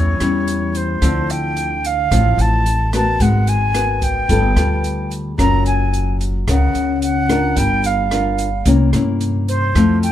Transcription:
0.00 0.18 E2 medium
0.00 0.99 E3 soft
0.00 0.16 G3 soft
0.00 0.16 C#4 medium
0.00 0.16 E4 medium
0.00 0.78 C#5 medium
0.20 0.98 E2 medium
0.20 0.98 G3 soft
0.20 0.98 C#4 soft
0.20 0.98 E4 medium
0.20 cross-stick medium
0.20 closed hi-hat soft
0.47 closed hi-hat soft
0.75 1.32 C5 medium
0.75 closed hi-hat soft
1.02 2.07 D2 medium
1.02 2.08 D3 medium
1.02 1.75 F3 soft
1.02 1.76 C4 soft
1.02 1.76 E4 medium
1.02 kick medium
1.02 cross-stick soft
1.02 closed hi-hat soft
1.30 1.87 G5 medium
1.30 closed hi-hat soft
1.57 closed hi-hat soft
1.84 2.42 F5 medium
1.84 closed hi-hat soft
2.11 2.36 A1 medium
2.11 3.18 A2 soft
2.11 2.65 F3 soft
2.11 2.66 C4 soft
2.11 2.66 E4 medium
2.11 kick soft
2.11 cross-stick medium
2.11 closed hi-hat soft
2.38 3.16 A1 medium
2.38 2.94 A5 medium
2.38 closed hi-hat soft
2.66 closed hi-hat soft
2.93 3.70 B3 medium
2.93 3.71 F#4 medium
2.93 3.71 A#4 medium
2.93 3.23 A5 medium
2.93 cross-stick medium
2.93 closed hi-hat soft
3.20 4.25 G#1 medium
3.20 4.27 G#3 medium
3.20 3.50 F#5 medium
3.20 kick soft
3.20 closed hi-hat soft
3.47 4.05 G#5 medium
3.47 closed hi-hat soft
3.74 4.27 B3 soft
3.74 4.27 F#4 soft
3.74 4.27 A#4 soft
3.74 cross-stick soft
3.74 closed hi-hat soft
4.02 5.12 G5 medium
4.02 kick soft
4.02 closed hi-hat soft
4.29 4.55 G1 medium
4.29 5.36 G3 soft
4.29 4.46 B3 soft
4.29 4.46 F4 soft
4.29 4.46 A4 medium
4.29 kick medium
4.29 closed hi-hat soft
4.56 5.34 D2 medium
4.56 5.34 B3 soft
4.56 5.34 F4 medium
4.56 5.34 A4 soft
4.56 cross-stick medium
4.56 closed hi-hat soft
4.84 closed hi-hat soft
5.11 closed hi-hat soft
5.38 6.44 F#1 medium
5.38 6.44 F#3 soft
5.38 6.43 C#4 soft
5.38 6.43 F4 soft
5.38 6.43 A#4 soft
5.38 5.64 A#5 loud
5.38 kick soft
5.38 cross-stick medium
5.38 closed hi-hat soft
5.66 6.17 G#5 medium
5.66 closed hi-hat soft
5.93 closed hi-hat soft
6.21 closed hi-hat soft
6.47 6.73 C#2 medium
6.47 7.54 C#3 soft
6.47 7.25 C#4 soft
6.47 7.25 A#4 soft
6.47 6.99 F#5 medium
6.47 kick soft
6.47 cross-stick medium
6.47 closed hi-hat soft
6.74 7.52 C#2 medium
6.74 closed hi-hat soft
7.02 7.59 F#5 medium
7.02 closed hi-hat soft
7.29 8.07 D4 soft
7.29 8.07 F4 medium
7.29 8.07 A#4 medium
7.29 cross-stick medium
7.29 closed hi-hat soft
7.56 8.62 G1 medium
7.56 8.63 G3 soft
7.56 7.87 G5 loud
7.56 kick soft
7.56 closed hi-hat soft
7.84 8.67 F5 medium
7.84 closed hi-hat soft
8.11 8.48 D4 soft
8.11 8.48 F4 soft
8.11 8.49 A#4 medium
8.11 cross-stick medium
8.11 closed hi-hat soft
8.38 closed hi-hat soft
8.65 8.91 C2 medium
8.65 9.73 C3 soft
8.65 8.89 A#3 soft
8.65 8.89 C#4 soft
8.65 8.89 E4 soft
8.65 kick medium
8.65 closed hi-hat medium
8.93 9.71 G2 medium
8.93 9.71 A#3 soft
8.93 9.71 C#4 soft
8.93 9.71 E4 medium
8.93 cross-stick medium
8.93 closed hi-hat soft
9.21 closed hi-hat soft
9.48 9.99 C5 medium
9.48 closed hi-hat soft
9.75 10.12 F2 medium
9.75 10.12 F3 medium
9.75 10.12 A3 soft
9.75 10.12 C4 soft
9.75 10.12 E4 medium
9.75 kick soft
9.75 cross-stick medium
9.75 closed hi-hat soft
10.03 10.12 G5 loud
10.03 closed hi-hat soft

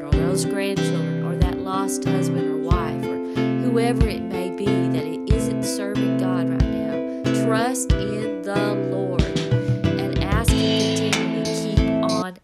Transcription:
0.00 0.12 D4 soft
0.00 0.12 E4 soft
0.00 0.12 B4 soft
0.12 0.44 C3 medium
0.12 0.45 E3 medium
0.12 0.45 G3 medium
0.12 0.44 C4 medium
0.12 0.44 D4 medium
0.12 0.43 G4 medium
0.12 kick medium
0.44 0.75 G3 soft
0.44 0.76 C4 medium
0.44 0.76 D4 soft
0.44 0.76 G4 medium
0.76 1.41 C3 medium
0.76 1.41 E3 medium
0.76 1.40 G3 medium
0.76 1.42 C4 medium
0.76 1.42 D4 medium
0.76 1.42 G4 medium
1.41 1.74 G3 medium
1.41 1.73 C4 medium
1.41 1.73 D4 medium
1.41 1.72 G4 medium
1.41 kick loud
1.73 2.05 G3 soft
1.73 2.05 C4 soft
1.73 2.06 D4 soft
1.73 2.06 G4 soft
2.05 2.38 C3 medium
2.05 2.38 E3 medium
2.05 2.39 G3 medium
2.05 2.39 C4 medium
2.05 2.38 D4 medium
2.05 2.37 G4 medium
2.38 2.71 G3 soft
2.38 2.71 C4 soft
2.38 2.71 D4 soft
2.38 2.71 G4 soft
2.71 3.04 C3 medium
2.71 3.04 A3 medium
2.71 3.04 C4 medium
2.71 3.03 F4 medium
2.71 3.02 A4 medium
2.71 kick medium
3.03 3.36 C4 soft
3.03 3.36 F4 soft
3.03 3.36 A4 medium
3.36 4.01 C3 medium
3.36 4.00 A3 medium
3.36 4.01 C4 medium
3.36 4.00 F4 medium
3.36 4.02 A4 medium
4.00 4.33 A3 medium
4.00 4.33 C4 medium
4.00 4.34 F4 medium
4.00 4.33 A4 medium
4.00 kick loud
4.34 4.65 C4 soft
4.34 4.66 F4 medium
4.34 4.66 A4 medium
4.66 4.98 C3 medium
4.66 4.98 A3 medium
4.66 4.98 C4 medium
4.66 4.97 F4 medium
4.66 4.97 A4 medium
4.98 5.31 C4 soft
4.98 5.31 F4 soft
4.98 5.30 A4 soft
5.30 5.63 C3 medium
5.30 5.63 A3 medium
5.30 5.64 C4 medium
5.30 5.63 E4 medium
5.30 5.62 B4 medium
5.30 kick medium
5.63 5.94 C4 soft
5.63 5.94 E4 medium
5.63 5.95 B4 medium
5.95 6.60 C3 medium
5.95 6.59 A3 medium
5.95 6.60 C4 medium
5.95 6.61 E4 medium
5.95 6.61 B4 medium
6.60 6.92 A3 medium
6.60 6.93 C4 medium
6.60 6.92 E4 medium
6.60 6.91 B4 medium
6.60 kick loud
6.92 7.24 C4 soft
6.92 7.25 E4 soft
6.92 7.25 B4 soft
7.24 7.57 C3 medium
7.24 7.57 A3 medium
7.24 7.58 C4 loud
7.24 7.57 E4 loud
7.24 7.56 B4 loud
7.58 7.90 C4 soft
7.58 7.89 E4 soft
7.58 7.90 B4 soft
7.89 8.22 C3 medium
7.89 8.22 G3 medium
7.89 8.22 D4 medium
7.89 8.22 E4 medium
7.89 8.21 B4 medium
7.89 kick medium
8.22 8.54 D4 soft
8.22 8.55 E4 soft
8.22 8.54 B4 medium
8.55 9.19 C3 medium
8.55 9.18 G3 medium
8.55 9.18 D4 medium
8.55 9.20 E4 medium
8.55 9.20 B4 medium
9.19 9.51 G3 medium
9.19 9.52 D4 medium
9.19 9.52 E4 medium
9.19 9.50 B4 medium
9.19 kick medium
9.19 snare soft
9.35 snare soft
9.51 9.83 D4 soft
9.51 9.84 E4 medium
9.51 9.84 B4 medium
9.51 high tom medium
9.68 high tom medium
9.84 10.16 C3 medium
9.84 10.16 G3 medium
9.84 10.17 D4 medium
9.84 10.16 E4 medium
9.84 10.15 B4 medium
9.84 mid tom medium
10.16 10.49 D4 soft
10.16 10.48 E4 soft
10.16 10.48 B4 soft
10.16 floor tom medium
10.32 floor tom medium
10.48 11.13 A2 medium
10.48 11.77 E3 medium
10.48 11.13 A3 medium
10.48 11.14 C4 loud
10.48 11.14 E4 medium
10.48 11.15 A4 medium
10.48 kick loud
10.48 crash medium
10.80 tambourine medium
11.13 11.45 A3 medium
11.13 11.46 C4 medium
11.13 11.45 E4 medium
11.13 11.44 A4 medium
11.13 clap loud
11.45 11.76 A3 soft
11.45 11.77 C4 soft
11.45 11.77 E4 medium
11.45 11.77 A4 medium
11.45 tambourine medium
11.77 12.22 A2 medium
11.77 12.22 E3 medium
11.77 12.22 A3 medium
11.77 12.22 C4 loud
11.77 12.22 E4 medium
11.77 12.22 A4 loud
11.77 kick loud
12.09 tambourine medium

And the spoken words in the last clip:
or those grandchildren or that lost husband or wife or whoever it may be that it isn't serving God right now. Trust in the Lord and ask Him continually. Keep on